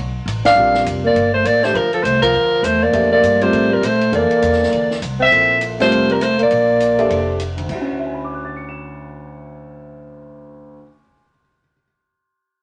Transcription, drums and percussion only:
0.28 hi-hat pedal soft
0.28 ride medium
0.45 snare medium
0.45 ride medium
0.74 snare soft
0.86 hi-hat pedal medium
0.86 ride medium
1.16 ride medium
1.45 hi-hat pedal soft
1.45 ride medium
1.63 snare soft
1.75 ride medium
1.93 ride soft
2.05 hi-hat pedal soft
2.05 ride medium
2.23 kick medium
2.23 ride medium
2.64 hi-hat pedal medium
2.64 ride medium
2.93 ride medium
3.23 hi-hat pedal soft
3.23 ride medium
3.41 ride soft
3.53 ride medium
3.83 hi-hat pedal medium
3.83 ride medium
4.01 ride soft
4.13 ride medium
4.31 ride soft
4.42 hi-hat pedal soft
4.42 ride medium
4.53 snare soft
4.63 snare soft
4.73 ride medium
4.91 snare soft
5.02 hi-hat pedal soft
5.02 ride medium
5.32 ride medium
5.61 hi-hat pedal medium
5.61 ride medium
5.80 snare soft
5.80 ride soft
5.92 ride medium
6.10 ride soft
6.21 hi-hat pedal medium
6.21 ride medium
6.39 ride soft
6.51 ride medium
6.80 hi-hat pedal medium
6.80 ride medium
6.99 ride soft
7.10 ride medium
7.40 hi-hat pedal soft
7.40 ride medium
7.58 ride soft
7.69 kick soft
7.69 crash medium

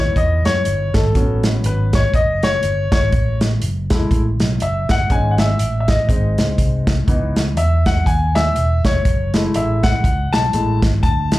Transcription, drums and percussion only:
0.16 kick medium
0.16 closed hi-hat medium
0.45 snare medium
0.45 closed hi-hat medium
0.65 closed hi-hat medium
0.94 kick medium
0.94 snare loud
0.94 closed hi-hat medium
1.15 kick medium
1.15 closed hi-hat medium
1.43 snare loud
1.43 closed hi-hat medium
1.64 closed hi-hat medium
1.93 kick medium
1.93 snare loud
1.93 closed hi-hat medium
2.14 kick loud
2.14 closed hi-hat medium
2.43 snare loud
2.43 closed hi-hat medium
2.63 closed hi-hat medium
2.92 kick medium
2.92 snare loud
2.92 closed hi-hat medium
3.12 kick loud
3.12 closed hi-hat medium
3.41 snare loud
3.41 closed hi-hat medium
3.62 closed hi-hat loud
3.90 kick loud
3.90 snare loud
3.90 closed hi-hat medium
4.11 kick medium
4.11 closed hi-hat medium
4.40 snare loud
4.40 closed hi-hat medium
4.60 closed hi-hat medium
4.89 kick medium
4.89 snare loud
4.89 closed hi-hat medium
5.10 kick medium
5.10 closed hi-hat medium
5.38 snare loud
5.38 closed hi-hat medium
5.59 closed hi-hat medium
5.88 kick medium
5.88 snare loud
5.88 closed hi-hat medium
6.09 kick medium
6.09 closed hi-hat medium
6.38 snare loud
6.38 closed hi-hat medium
6.58 kick medium
6.58 closed hi-hat medium
6.87 kick medium
6.87 snare loud
6.87 closed hi-hat medium
7.08 kick medium
7.08 closed hi-hat medium
7.36 snare medium
7.36 closed hi-hat medium
7.57 closed hi-hat medium
7.86 kick loud
7.86 snare loud
7.86 closed hi-hat medium
8.06 kick loud
8.06 closed hi-hat medium
8.36 snare medium
8.36 closed hi-hat medium
8.56 closed hi-hat medium
8.85 kick medium
8.85 snare loud
8.85 closed hi-hat medium
9.05 kick loud
9.05 closed hi-hat medium
9.34 snare loud
9.34 closed hi-hat medium
9.54 closed hi-hat medium
9.83 kick loud
9.83 snare loud
9.83 closed hi-hat medium
10.04 kick medium
10.04 closed hi-hat medium
10.33 snare loud
10.33 closed hi-hat medium
10.53 closed hi-hat medium
10.82 kick medium
10.82 snare loud
10.82 closed hi-hat medium
11.03 kick loud
11.03 closed hi-hat medium
11.32 snare loud
11.32 closed hi-hat medium

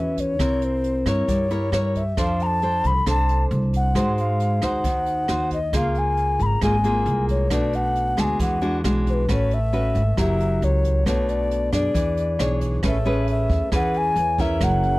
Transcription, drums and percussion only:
0.17 kick soft
0.17 closed hi-hat soft
0.39 kick medium
0.39 cross-stick medium
0.39 closed hi-hat medium
0.62 closed hi-hat soft
0.84 closed hi-hat soft
1.06 kick soft
1.06 cross-stick soft
1.06 closed hi-hat soft
1.28 kick medium
1.28 closed hi-hat medium
1.50 closed hi-hat soft
1.73 cross-stick medium
1.73 closed hi-hat soft
1.95 kick soft
1.95 closed hi-hat soft
2.17 kick medium
2.17 cross-stick medium
2.17 closed hi-hat soft
2.40 closed hi-hat soft
2.62 closed hi-hat soft
2.84 kick soft
2.84 closed hi-hat soft
3.06 kick medium
3.06 cross-stick medium
3.06 closed hi-hat medium
3.29 closed hi-hat soft
3.51 closed hi-hat soft
3.73 kick soft
3.73 closed hi-hat soft
3.95 kick medium
3.95 cross-stick medium
3.95 closed hi-hat medium
4.18 closed hi-hat soft
4.40 closed hi-hat soft
4.62 kick soft
4.62 cross-stick medium
4.62 closed hi-hat soft
4.84 kick medium
4.84 closed hi-hat medium
5.06 closed hi-hat soft
5.28 cross-stick medium
5.28 closed hi-hat soft
5.51 kick soft
5.51 closed hi-hat soft
5.73 kick medium
5.73 cross-stick medium
5.73 closed hi-hat medium
5.95 closed hi-hat soft
6.17 closed hi-hat soft
6.39 kick soft
6.39 closed hi-hat soft
6.61 kick medium
6.61 cross-stick medium
6.61 closed hi-hat medium
6.84 closed hi-hat soft
7.06 closed hi-hat soft
7.28 kick soft
7.28 closed hi-hat soft
7.50 kick medium
7.50 cross-stick medium
7.50 closed hi-hat medium
7.73 closed hi-hat soft
7.96 closed hi-hat soft
8.17 kick soft
8.17 cross-stick medium
8.17 closed hi-hat soft
8.40 kick medium
8.40 closed hi-hat medium
8.62 closed hi-hat soft
8.84 cross-stick medium
8.84 closed hi-hat soft
9.06 kick soft
9.06 closed hi-hat soft
9.29 kick medium
9.29 cross-stick medium
9.29 closed hi-hat soft
9.51 closed hi-hat soft
9.73 closed hi-hat soft
9.95 kick soft
9.95 closed hi-hat soft
10.17 kick medium
10.17 cross-stick medium
10.17 closed hi-hat medium
10.40 closed hi-hat soft
10.62 closed hi-hat soft
10.84 kick soft
10.84 closed hi-hat soft
11.06 kick medium
11.06 cross-stick medium
11.06 closed hi-hat medium
11.29 closed hi-hat soft
11.51 closed hi-hat soft
11.73 kick soft
11.73 cross-stick medium
11.73 closed hi-hat soft
11.95 kick medium
11.95 closed hi-hat medium
12.17 closed hi-hat soft
12.39 cross-stick medium
12.39 closed hi-hat soft
12.61 kick soft
12.61 closed hi-hat soft
12.83 kick medium
12.83 cross-stick medium
12.83 closed hi-hat soft
13.05 closed hi-hat soft
13.27 closed hi-hat soft
13.49 kick medium
13.49 closed hi-hat soft
13.72 kick medium
13.72 cross-stick medium
13.72 closed hi-hat soft
13.94 closed hi-hat soft
14.16 closed hi-hat soft
14.38 kick medium
14.38 closed hi-hat soft
14.61 kick medium
14.61 cross-stick medium
14.61 closed hi-hat soft
14.83 closed hi-hat soft

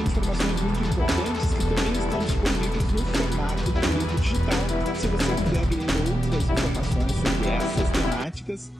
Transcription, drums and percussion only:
0.06 kick loud
0.06 closed hi-hat medium
0.15 snare soft
0.15 tambourine soft
0.23 closed hi-hat medium
0.23 tambourine medium
0.32 snare soft
0.40 snare loud
0.40 closed hi-hat medium
0.49 closed hi-hat soft
0.49 tambourine soft
0.57 closed hi-hat medium
0.57 tambourine medium
0.74 closed hi-hat medium
0.83 snare medium
0.83 tambourine soft
0.92 kick loud
0.92 closed hi-hat medium
0.92 tambourine medium
1.09 snare loud
1.09 closed hi-hat medium
1.17 closed hi-hat soft
1.17 tambourine soft
1.25 closed hi-hat medium
1.25 tambourine medium
1.35 snare medium
1.35 snare soft
1.35 closed hi-hat soft
1.43 kick loud
1.43 closed hi-hat medium
1.43 closed hi-hat loud
1.52 snare soft
1.52 tambourine soft
1.60 closed hi-hat medium
1.60 tambourine medium
1.77 snare loud
1.77 closed hi-hat medium
1.86 closed hi-hat soft
1.86 tambourine soft
1.94 closed hi-hat medium
1.94 tambourine medium
2.12 closed hi-hat medium
2.20 snare medium
2.20 tambourine soft
2.29 kick loud
2.29 snare soft
2.29 closed hi-hat medium
2.29 tambourine medium
2.46 snare loud
2.46 closed hi-hat loud
2.46 open hi-hat medium
2.54 closed hi-hat soft
2.54 tambourine soft
2.63 closed hi-hat medium
2.63 tambourine medium
2.72 snare soft
2.72 closed hi-hat soft
2.80 kick loud
2.80 closed hi-hat medium
2.80 closed hi-hat loud
2.89 snare soft
2.89 tambourine soft
2.97 closed hi-hat medium
2.97 tambourine medium
3.06 snare soft
3.14 snare loud
3.14 closed hi-hat medium
3.14 closed hi-hat loud
3.23 closed hi-hat soft
3.23 tambourine soft
3.32 closed hi-hat medium
3.32 tambourine medium
3.49 closed hi-hat loud
3.49 closed hi-hat medium
3.57 snare medium
3.57 tambourine soft
3.66 kick loud
3.66 closed hi-hat medium
3.66 tambourine medium
3.74 snare soft
3.82 snare loud
3.82 closed hi-hat medium
3.82 closed hi-hat loud
3.92 closed hi-hat soft
3.92 tambourine soft
4.00 closed hi-hat medium
4.00 tambourine medium
4.09 snare medium
4.09 snare soft
4.09 closed hi-hat soft
4.17 kick loud
4.17 closed hi-hat medium
4.17 closed hi-hat loud
4.26 snare soft
4.26 closed hi-hat soft
4.26 tambourine soft
4.34 closed hi-hat medium
4.34 tambourine medium
4.43 closed hi-hat soft
4.51 snare loud
4.51 closed hi-hat medium
4.51 closed hi-hat loud
4.60 closed hi-hat soft
4.60 tambourine soft
4.69 closed hi-hat medium
4.69 tambourine medium
4.86 closed hi-hat loud
4.86 closed hi-hat medium
4.94 snare medium
4.94 tambourine soft
5.03 snare soft
5.03 closed hi-hat medium
5.03 tambourine medium
5.20 snare loud
5.20 closed hi-hat loud
5.20 open hi-hat medium
5.29 closed hi-hat soft
5.29 tambourine soft
5.37 closed hi-hat medium
5.37 high tom medium
5.37 tambourine medium
5.46 snare medium
5.46 closed hi-hat soft
5.46 mid tom medium
5.54 kick loud
5.54 closed hi-hat loud
5.63 snare soft
5.63 tambourine soft
5.71 closed hi-hat medium
5.71 tambourine medium
5.80 snare soft
5.80 closed hi-hat soft
5.88 snare loud
5.88 closed hi-hat medium
5.97 closed hi-hat soft
5.97 tambourine soft
6.06 closed hi-hat medium
6.06 tambourine medium
6.23 closed hi-hat medium
6.23 closed hi-hat loud
6.32 snare medium
6.32 tambourine soft
6.40 kick loud
6.40 closed hi-hat medium
6.40 tambourine medium
6.57 snare loud
6.57 closed hi-hat medium
6.57 closed hi-hat loud
6.66 kick medium
6.66 closed hi-hat soft
6.66 tambourine soft
6.74 closed hi-hat medium
6.74 tambourine medium
6.83 snare soft
6.83 closed hi-hat soft
6.91 kick loud
6.91 closed hi-hat medium
6.91 closed hi-hat loud
7.00 snare soft
7.00 closed hi-hat soft
7.00 tambourine soft
7.08 closed hi-hat medium
7.08 tambourine medium
7.17 closed hi-hat soft
7.26 snare loud
7.26 closed hi-hat medium
7.34 closed hi-hat soft
7.34 tambourine soft
7.43 closed hi-hat medium
7.43 tambourine medium
7.60 snare soft
7.60 closed hi-hat medium
7.69 snare medium
7.69 tambourine soft
7.77 kick loud
7.77 snare loud
7.77 closed hi-hat medium
7.77 tambourine medium
7.94 snare loud
7.94 closed hi-hat loud
7.94 closed hi-hat medium
8.03 closed hi-hat soft
8.03 tambourine soft
8.12 closed hi-hat medium
8.12 tambourine medium
8.20 snare medium
8.20 closed hi-hat soft

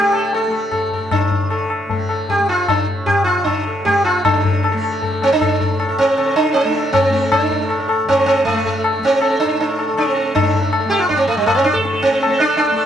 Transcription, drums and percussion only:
0.13 tabla na medium
0.33 tabla tin medium
0.52 tabla na medium
0.72 tabla na medium
0.72 tabla ge medium
0.92 tabla ge medium
1.11 tabla na loud
1.11 tabla ge medium
1.31 tabla ge medium
1.50 tabla na medium
1.70 tabla na medium
1.90 tabla tin medium
1.90 tabla ge medium
2.09 tabla na medium
2.29 tabla tin medium
2.29 tabla ge medium
2.49 tabla na medium
2.68 tabla na medium
2.68 tabla ge medium
3.07 tabla tin medium
3.07 tabla ge medium
3.26 tabla na medium
3.46 tabla na medium
3.46 tabla ge medium
3.86 tabla tin medium
3.86 tabla ge medium
4.06 tabla na medium
4.25 tabla na loud
4.25 tabla ge medium
4.44 tabla ge medium
4.64 tabla na medium
4.83 tabla na medium
5.03 tabla tin medium
5.03 tabla ge medium
5.22 tabla na medium
5.41 tabla na medium
5.41 tabla ge medium
5.61 tabla ge medium
5.80 tabla na medium
5.99 tabla ke medium
6.18 tabla na medium
6.37 tabla na medium
6.56 tabla tin medium
6.75 tabla na medium
6.94 tabla na medium
6.94 tabla ge medium
7.13 tabla te medium
7.32 tabla na loud
7.32 tabla ge loud
7.51 tabla ge medium
7.70 tabla na medium
7.89 tabla na medium
8.09 tabla tin medium
8.09 tabla ge medium
8.28 tabla na medium
8.47 tabla na medium
8.47 tabla ge medium
8.66 tabla ge medium
8.84 tabla na medium
9.03 tabla ke medium
9.22 tabla na medium
9.40 tabla na medium
9.59 tabla tin medium
9.79 tabla na medium
9.98 tabla na medium
10.17 tabla te medium
10.36 tabla na loud
10.36 tabla ge medium
10.54 tabla ge medium
10.73 tabla na medium
10.92 tabla na medium
11.10 tabla tin medium
11.10 tabla ge medium
11.30 tabla na medium
11.48 tabla na medium
11.48 tabla ge medium
11.66 tabla te medium
11.75 tabla ge medium
11.85 tabla te medium
11.94 tabla te medium
12.04 tabla ke medium
12.13 tabla te medium
12.23 tabla na medium
12.41 tabla na medium
12.60 tabla tin medium
12.78 tabla na medium

